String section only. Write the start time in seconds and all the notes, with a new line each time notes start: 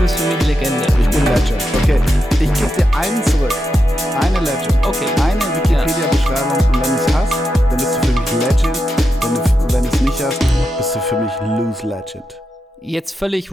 Already playing: E3 G3 B3 E4
2.79 B3 D4 G#4
10.41 E3 B3 D4 G#4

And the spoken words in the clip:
bist für mich Legende. Ich bin Legend. Okay, ich gebe dir einen zurück. Eine Legend. Okay. Eine Wikipedia-Beschreibung und wenn du es hast, dann bist du für mich Legend. Wenn du wenn du es nicht hast, bist du für mich Lose Legend. Jetzt völlig